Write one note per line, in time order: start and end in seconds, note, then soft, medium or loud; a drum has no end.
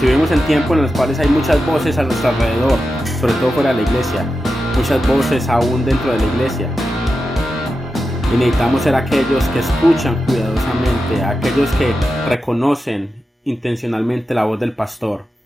0.00 1.51 C4 medium
0.00 1.51 F4 medium
0.00 1.51 G#4 medium
0.00 1.51 F5 medium
0.06 0.34 F1 medium
0.06 0.35 F2 medium
0.06 0.35 C3 medium
0.06 0.35 F3 medium
0.06 kick loud
0.06 closed hi-hat medium
0.35 0.64 D#2 loud
0.35 0.64 D#3 loud
0.35 0.64 A#3 loud
0.35 0.64 D#4 loud
0.35 kick loud
0.35 closed hi-hat medium
0.64 0.92 F1 medium
0.64 0.89 F2 medium
0.64 0.89 C3 medium
0.64 closed hi-hat medium
0.94 1.21 F1 medium
0.94 1.18 F2 medium
0.94 1.18 C3 medium
0.94 snare loud
0.94 closed hi-hat loud
0.94 tambourine loud
1.23 1.51 F1 medium
1.23 1.51 F2 medium
1.23 1.51 C3 medium
1.23 1.51 F3 loud
1.23 kick loud
1.23 closed hi-hat medium
1.52 1.80 F1 medium
1.52 1.80 F2 medium
1.52 1.80 C3 medium
1.52 1.81 F3 medium
1.52 3.84 C4 medium
1.52 3.84 F4 medium
1.52 3.84 G#4 medium
1.52 kick loud
1.52 closed hi-hat loud
1.81 2.09 F1 medium
1.81 2.05 F2 medium
1.81 2.05 C3 medium
1.81 closed hi-hat medium
2.10 2.38 A#1 medium
2.10 2.39 A#2 medium
2.10 2.39 F3 loud
2.10 2.39 A#3 loud
2.10 snare loud
2.10 closed hi-hat loud
2.10 tambourine loud
2.40 2.67 F1 medium
2.40 2.68 F2 medium
2.40 2.69 C3 medium
2.40 2.69 F3 medium
2.40 kick loud
2.40 closed hi-hat medium
2.69 2.97 D#2 medium
2.69 2.98 D#3 loud
2.69 2.98 A#3 loud
2.69 2.98 D#4 loud
2.69 kick loud
2.69 closed hi-hat medium
2.98 3.27 F1 medium
2.98 3.22 F2 medium
2.98 3.22 C3 medium
2.98 closed hi-hat medium
3.28 3.82 F2 medium
3.28 3.85 F3 loud
3.28 3.86 C4 medium
3.28 3.86 F4 loud
3.28 snare loud
3.28 closed hi-hat medium
3.28 tambourine loud
3.58 closed hi-hat medium
3.85 4.14 F1 medium
3.85 4.14 F2 medium
3.85 4.15 C3 medium
3.85 4.15 F3 loud
3.85 6.17 C4 medium
3.85 6.17 F4 medium
3.85 6.18 G#4 medium
3.85 6.17 F5 medium
3.85 kick loud
3.85 closed hi-hat medium
4.16 4.43 F1 medium
4.16 4.39 F2 medium
4.16 4.40 C3 medium
4.16 closed hi-hat medium
4.45 4.72 A#1 medium
4.45 4.73 A#2 medium
4.45 4.73 F3 medium
4.45 4.74 A#3 loud
4.45 snare loud
4.45 closed hi-hat medium
4.45 tambourine loud
4.74 5.01 F1 medium
4.74 5.02 F2 medium
4.74 5.02 C3 medium
4.74 5.02 F3 loud
4.74 kick loud
4.74 closed hi-hat medium
5.03 5.31 D#2 loud
5.03 5.31 D#3 medium
5.03 5.31 A#3 loud
5.03 5.32 D#4 loud
5.03 kick loud
5.03 closed hi-hat medium
5.32 5.60 F1 medium
5.32 5.56 F2 medium
5.32 5.56 C3 medium
5.32 closed hi-hat medium
5.61 5.89 F1 medium
5.61 5.85 F2 medium
5.61 5.85 C3 medium
5.61 snare loud
5.61 closed hi-hat loud
5.61 tambourine loud
5.90 6.18 F1 medium
5.90 6.18 F2 medium
5.90 6.20 C3 medium
5.90 6.20 F3 loud
5.90 kick loud
5.90 closed hi-hat medium
6.19 6.47 F1 medium
6.19 6.48 F2 loud
6.19 6.49 C3 medium
6.19 6.49 F3 medium
6.19 8.50 C4 medium
6.19 8.50 F4 medium
6.19 8.49 G#4 medium
6.19 8.49 F5 medium
6.19 kick loud
6.19 closed hi-hat loud
6.48 6.76 F1 medium
6.48 6.73 F2 medium
6.48 6.73 C3 medium
6.48 closed hi-hat medium
6.78 7.05 A#1 medium
6.78 7.07 A#2 medium
6.78 7.07 F3 loud
6.78 7.07 A#3 loud
6.78 snare loud
6.78 closed hi-hat loud
6.78 tambourine loud
7.07 7.34 F1 medium
7.07 7.36 F2 loud
7.07 7.36 C3 medium
7.07 7.36 F3 medium
7.07 kick loud
7.07 closed hi-hat medium
7.36 7.63 D#2 loud
7.36 7.65 D#3 loud
7.36 7.65 A#3 loud
7.36 7.65 D#4 loud
7.36 kick medium
7.36 closed hi-hat medium
7.65 7.92 F1 medium
7.65 7.89 F2 medium
7.65 7.89 C3 medium
7.65 closed hi-hat medium
7.94 8.21 F1 medium
7.94 8.18 F2 medium
7.94 8.18 C3 medium
7.94 snare loud
7.94 closed hi-hat medium
7.94 tambourine loud
8.23 8.51 F1 medium
8.23 8.52 F2 medium
8.23 8.52 C3 medium
8.23 8.52 F3 loud
8.23 kick medium
8.23 closed hi-hat medium
8.50 8.80 F1 medium
8.50 8.81 F2 medium
8.50 8.81 C3 loud
8.50 10.82 F4 medium
8.50 10.82 G#4 medium
8.50 10.82 C5 medium
8.50 10.82 F5 medium
8.50 kick loud
8.50 closed hi-hat medium
8.54 8.82 F3 loud
8.81 9.09 F1 medium
8.81 9.05 F2 medium
8.81 9.05 C3 medium
8.81 closed hi-hat medium
9.11 9.38 A#1 medium
9.11 9.39 A#2 medium
9.11 9.39 F3 medium
9.11 9.40 A#3 loud
9.11 snare loud
9.11 closed hi-hat medium
9.11 tambourine loud
9.40 9.67 F1 medium
9.40 9.68 F2 medium
9.40 9.68 C3 medium
9.40 9.68 F3 loud
9.40 kick loud
9.40 closed hi-hat medium
9.69 9.96 D#2 loud
9.69 9.97 D#3 medium
9.69 9.97 A#3 loud
9.69 9.98 D#4 loud
9.69 kick loud
9.69 closed hi-hat medium
9.97 10.25 F1 medium
9.97 10.22 F2 medium
9.97 10.22 C3 medium
9.97 closed hi-hat medium
10.27 10.54 F1 medium
10.27 10.51 F2 medium
10.27 10.51 C3 medium
10.27 snare loud
10.27 closed hi-hat medium
10.27 tambourine loud
10.56 10.84 F1 medium
10.56 10.84 F2 medium
10.56 10.85 C3 loud
10.56 10.85 F3 loud
10.56 kick medium
10.56 closed hi-hat medium
10.83 11.13 F1 medium
10.83 11.13 F2 medium
10.83 11.13 C3 medium
10.83 11.14 F3 medium
10.83 12.35 G#4 medium
10.83 12.35 C5 medium
10.83 12.35 F5 medium
10.83 kick loud
10.83 closed hi-hat medium
11.14 11.41 F1 medium
11.14 11.38 F2 medium
11.14 11.38 C3 medium
11.14 closed hi-hat medium
11.43 11.70 A#1 medium
11.43 11.72 A#2 medium
11.43 11.71 F3 medium
11.43 11.72 A#3 loud
11.43 snare loud
11.43 closed hi-hat loud
11.43 tambourine loud
11.72 12.00 F1 loud
11.72 12.01 F2 medium
11.72 12.01 C3 medium
11.72 12.01 F3 loud
11.72 kick loud
11.72 closed hi-hat medium
12.01 12.29 D#2 loud
12.01 12.30 D#3 loud
12.01 12.30 A#3 loud
12.01 12.30 D#4 loud
12.01 kick loud
12.01 closed hi-hat loud
12.30 12.35 F1 medium
12.30 12.35 F2 medium
12.30 12.35 C3 medium
12.30 closed hi-hat medium